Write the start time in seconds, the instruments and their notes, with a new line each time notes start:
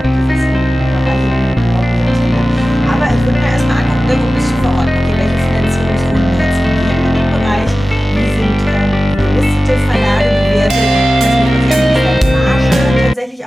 Already playing: clean electric guitar C4
0.04 fingered electric bass C2, clean electric guitar C3
0.30 clean electric guitar D#4
0.55 clean electric guitar C4
0.80 clean electric guitar C3
1.06 clean electric guitar C4
1.31 clean electric guitar C3
1.57 fingered electric bass A#1, clean electric guitar A#2
1.83 clean electric guitar D4
2.07 clean electric guitar C4
2.32 clean electric guitar D3
2.58 clean electric guitar C4
2.83 clean electric guitar D3
3.09 fingered electric bass A#1, clean electric guitar A#2
3.35 clean electric guitar D4
3.60 clean electric guitar C4
3.86 clean electric guitar D3
4.11 clean electric guitar C4
4.36 clean electric guitar D3
4.62 fingered electric bass F1, clean electric guitar F2
4.87 clean electric guitar D#4
5.13 clean electric guitar A3
5.38 clean electric guitar C3
5.64 clean electric guitar A3
5.89 clean electric guitar C3
6.14 fingered electric bass F1, clean electric guitar F2
6.40 clean electric guitar D#4
6.65 clean electric guitar A3
6.90 clean electric guitar C3
7.15 clean electric guitar A3
7.41 clean electric guitar C3
7.66 fingered electric bass G1, clean electric guitar G2
7.91 clean electric guitar A4
8.17 clean electric guitar D4
8.42 clean electric guitar G3
8.67 clean electric guitar D4
8.93 clean electric guitar G3
9.18 fingered electric bass G1, clean electric guitar G2
9.43 clean electric guitar A4
9.69 clean electric guitar D4
9.94 clean electric guitar G3, electric slide guitar C5
10.20 clean electric guitar D4, electric slide guitar D5
10.45 clean electric guitar G3
10.70 fingered electric bass C2, clean electric guitar C3, electric slide guitar F5, crash
10.95 clean electric guitar G3
11.21 clean electric guitar A#3, closed hi-hat
11.46 clean electric guitar A#4
11.71 clean electric guitar D#4, electric slide guitar D#5, closed hi-hat
11.96 clean electric guitar A#4, electric slide guitar C5
12.21 fingered electric bass C2, clean electric guitar C3, kick, closed hi-hat
12.47 clean electric guitar G3
12.72 clean electric guitar A#3, snare, closed hi-hat
12.96 clean electric guitar A#4